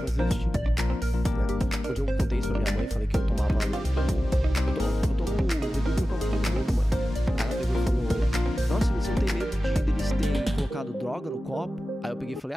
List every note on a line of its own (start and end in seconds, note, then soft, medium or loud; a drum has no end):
0.07 0.47 A#1 medium
0.07 muted clean electric guitar stroke soft
0.07 closed hi-hat medium
0.19 0.54 F3 medium
0.19 0.54 A#3 medium
0.19 0.28 C4 medium
0.19 0.54 D4 medium
0.19 0.54 F4 medium
0.19 0.54 A#4 medium
0.19 0.28 C5 medium
0.31 0.40 A#3 medium
0.31 kick loud
0.31 closed hi-hat loud
0.54 0.94 A#1 loud
0.54 0.72 D5 medium
0.54 muted clean electric guitar stroke soft
0.54 kick loud
0.54 closed hi-hat medium
0.66 0.75 D4 medium
0.78 0.99 F3 medium
0.78 0.99 A#3 medium
0.78 0.99 D4 medium
0.78 0.99 F4 medium
0.78 0.99 A#4 loud
0.78 muted clean electric guitar stroke soft
0.78 clap loud
0.78 closed hi-hat loud
0.90 0.99 C4 medium
1.02 1.42 A#1 loud
1.02 1.10 A#3 medium
1.02 1.11 A#4 medium
1.02 open hi-hat medium
1.13 1.20 F3 medium
1.13 1.20 A#3 medium
1.13 1.21 D4 medium
1.13 1.21 F4 medium
1.13 1.21 A#4 medium
1.25 1.81 G3 medium
1.25 1.81 A#3 medium
1.25 1.34 A#3 medium
1.25 1.81 D4 medium
1.25 1.81 G4 medium
1.25 1.81 A#4 loud
1.25 kick loud
1.25 closed hi-hat loud
1.49 1.69 G1 loud
1.49 1.58 G4 medium
1.49 muted clean electric guitar stroke soft
1.49 closed hi-hat medium
1.61 1.70 C4 medium
1.61 kick medium
1.61 closed hi-hat medium
1.72 clap loud
1.72 closed hi-hat medium
1.84 1.93 D4 medium
1.84 1.93 A#4 medium
1.84 closed hi-hat medium
1.96 2.36 G1 loud
1.96 muted clean electric guitar stroke soft
1.96 closed hi-hat medium
2.08 2.17 C4 medium
2.08 2.25 C5 medium
2.20 2.28 A#3 medium
2.20 kick loud
2.20 closed hi-hat loud
2.31 2.80 G3 medium
2.31 2.80 A#3 medium
2.31 2.80 D4 medium
2.31 2.80 G4 medium
2.31 2.80 A#4 medium
2.43 2.83 G1 loud
2.43 2.52 A#4 medium
2.43 muted clean electric guitar stroke soft
2.43 closed hi-hat medium
2.55 2.64 D4 medium
2.67 3.00 D5 medium
2.67 muted clean electric guitar stroke soft
2.67 clap loud
2.67 closed hi-hat loud
2.79 2.88 C4 medium
2.91 3.31 G1 medium
2.91 3.00 A#3 medium
2.91 closed hi-hat medium
3.14 4.78 D#3 medium
3.14 3.35 G3 medium
3.14 4.78 G3 medium
3.14 3.35 C4 medium
3.14 3.23 C4 medium
3.14 4.78 C4 medium
3.14 3.35 D#4 medium
3.14 3.35 G4 medium
3.14 4.78 G4 medium
3.14 3.32 A#4 loud
3.14 3.35 C5 medium
3.14 kick loud
3.14 closed hi-hat loud
3.38 3.58 C2 loud
3.38 3.55 C5 medium
3.38 muted clean electric guitar stroke soft
3.38 closed hi-hat medium
3.49 3.77 G3 medium
3.49 3.77 C4 medium
3.49 3.58 D#4 medium
3.49 3.78 D#4 medium
3.49 3.78 G4 medium
3.49 3.78 C5 medium
3.49 kick loud
3.61 clap loud
3.61 closed hi-hat medium
3.73 3.82 F4 medium
3.73 3.82 G4 medium
3.73 closed hi-hat medium
3.85 4.25 C2 medium
3.85 muted clean electric guitar stroke soft
3.85 closed hi-hat medium
3.97 4.32 G3 medium
3.97 4.32 C4 medium
3.97 4.32 D#4 medium
3.97 4.06 D#4 medium
3.97 4.32 G4 medium
3.97 4.06 A#4 medium
3.97 4.32 C5 loud
4.09 4.17 C4 medium
4.09 kick loud
4.09 closed hi-hat loud
4.32 4.72 C2 loud
4.32 4.50 C5 medium
4.32 muted clean electric guitar stroke soft
4.32 kick medium
4.32 closed hi-hat medium
4.44 4.53 D#4 medium
4.56 4.77 G3 medium
4.56 4.77 C4 medium
4.56 4.77 D#4 medium
4.56 4.77 G4 medium
4.56 4.77 C5 medium
4.56 muted clean electric guitar stroke soft
4.56 clap loud
4.56 closed hi-hat loud
4.68 4.76 C4 medium
4.79 5.20 G#1 loud
4.79 6.90 C3 medium
4.79 6.90 G#3 medium
4.79 5.55 A#3 medium
4.79 4.88 A#3 medium
4.79 10.66 A#3 medium
4.79 5.55 C4 medium
4.79 5.55 D#4 medium
4.79 6.90 D#4 loud
4.79 4.88 G#4 medium
4.79 5.55 G#4 medium
4.79 5.55 A#4 medium
4.79 open hi-hat medium
5.03 5.12 G#3 medium
5.03 kick loud
5.03 closed hi-hat loud
5.27 5.47 G#1 loud
5.27 5.36 G4 medium
5.27 muted clean electric guitar stroke soft
5.27 closed hi-hat medium
5.39 5.47 C4 medium
5.39 kick loud
5.50 clap loud
5.50 closed hi-hat medium
5.62 5.71 D#4 medium
5.62 5.71 G#4 medium
5.62 closed hi-hat medium
5.74 6.14 G#1 loud
5.74 muted clean electric guitar stroke soft
5.74 closed hi-hat medium
5.86 5.94 C4 medium
5.86 6.03 A#4 medium
5.97 6.06 A#3 medium
5.97 kick medium
5.97 closed hi-hat loud
6.09 6.58 A#3 medium
6.09 6.58 C4 medium
6.09 6.58 D#4 medium
6.09 6.58 G#4 medium
6.09 6.58 C5 medium
6.21 6.61 G#1 loud
6.21 6.30 G#4 medium
6.21 muted clean electric guitar stroke soft
6.21 closed hi-hat medium
6.33 6.42 D#4 medium
6.45 muted clean electric guitar stroke soft
6.45 clap loud
6.45 closed hi-hat loud
6.56 6.65 C4 medium
6.68 7.09 G#1 loud
6.68 6.77 A#3 medium
6.68 kick medium
6.68 open hi-hat medium
6.92 10.66 D3 medium
6.92 7.13 F3 medium
6.92 8.79 F3 medium
6.92 7.01 A#3 medium
6.92 7.13 A#3 medium
6.92 7.13 D4 medium
6.92 8.79 F4 medium
6.92 7.13 F4 medium
6.92 7.13 A#4 medium
6.92 7.10 C5 loud
6.92 kick loud
6.92 closed hi-hat loud
7.16 7.36 A#1 loud
7.16 7.33 D5 medium
7.16 muted clean electric guitar stroke soft
7.16 closed hi-hat medium
7.27 7.55 F3 medium
7.27 7.55 A#3 medium
7.27 7.36 C4 medium
7.27 7.55 D4 medium
7.27 7.56 F4 medium
7.27 7.56 G#4 medium
7.27 kick loud
7.39 clap loud
7.39 closed hi-hat medium
7.51 7.60 D4 medium
7.51 7.60 C5 medium
7.51 closed hi-hat medium
7.63 8.03 A#1 loud
7.63 muted clean electric guitar stroke soft
7.63 closed hi-hat medium
7.75 8.10 F3 medium
7.75 8.10 A#3 medium
7.75 7.84 C4 medium
7.75 8.10 D4 medium
7.75 8.10 F4 medium
7.75 7.84 A#4 medium
7.75 8.10 A#4 loud
7.87 7.95 A#3 medium
7.87 kick loud
7.87 closed hi-hat loud
8.10 8.50 A#1 loud
8.10 8.28 A#4 medium
8.10 muted clean electric guitar stroke soft
8.10 kick medium
8.10 closed hi-hat medium
8.22 8.31 D4 medium
8.34 8.55 F3 medium
8.34 8.55 A#3 medium
8.34 8.55 D4 medium
8.34 8.55 F4 medium
8.34 8.55 A#4 loud
8.34 muted clean electric guitar stroke soft
8.34 clap loud
8.34 closed hi-hat loud
8.46 8.55 C4 medium
8.57 8.98 A#1 loud
8.57 8.66 A#3 medium
8.57 8.66 C5 medium
8.57 open hi-hat medium
8.69 8.76 F3 medium
8.69 8.76 A#3 medium
8.69 8.76 D4 medium
8.69 8.76 F4 medium
8.69 8.76 A#4 medium
8.81 9.37 G3 medium
8.81 10.68 G3 medium
8.81 9.37 A#3 medium
8.81 8.90 A#3 medium
8.81 9.37 D4 medium
8.81 9.37 G4 medium
8.81 10.68 G4 medium
8.81 9.37 A#4 loud
8.81 kick loud
8.81 closed hi-hat loud
9.04 9.25 G1 medium
9.04 9.13 D5 medium
9.04 muted clean electric guitar stroke soft
9.04 closed hi-hat medium
9.17 9.25 C4 medium
9.17 kick loud
9.17 closed hi-hat medium
9.28 clap loud
9.28 closed hi-hat medium
9.40 9.49 D4 medium
9.40 9.49 A#4 medium
9.40 closed hi-hat medium
9.52 9.92 G1 loud
9.52 muted clean electric guitar stroke soft
9.52 closed hi-hat medium
9.64 9.73 C4 medium
9.64 9.82 C5 medium
9.76 9.85 D4 medium
9.76 kick loud
9.76 closed hi-hat loud
9.87 10.36 G3 medium
9.87 10.36 A#3 medium
9.87 10.36 D4 medium
9.87 10.36 G4 medium
9.87 10.36 C5 medium
9.99 10.39 G1 loud
9.99 10.08 D5 medium
9.99 muted clean electric guitar stroke soft
9.99 closed hi-hat medium
10.11 10.20 C4 medium
10.23 10.56 D5 medium
10.23 muted clean electric guitar stroke soft
10.23 snare medium
10.23 closed hi-hat loud
10.35 10.44 A#3 medium
10.35 snare medium
10.47 10.67 G1 loud
10.47 10.55 A#3 medium
10.47 snare loud
10.47 closed hi-hat medium
10.58 snare loud
10.70 12.40 D#3 medium
10.70 12.32 G3 medium
10.70 12.34 G3 medium
10.70 12.32 C4 medium
10.70 12.40 C4 medium
10.70 12.32 D#4 medium
10.70 12.34 G4 medium
10.70 12.33 G4 medium
10.70 10.88 A#4 loud
10.94 11.11 C5 medium
11.29 11.38 G4 medium
11.53 11.62 A#4 medium
11.89 12.06 C5 medium
12.35 12.40 A#3 medium
12.35 12.40 C4 medium
12.35 12.40 D#4 medium
12.35 12.40 G#4 medium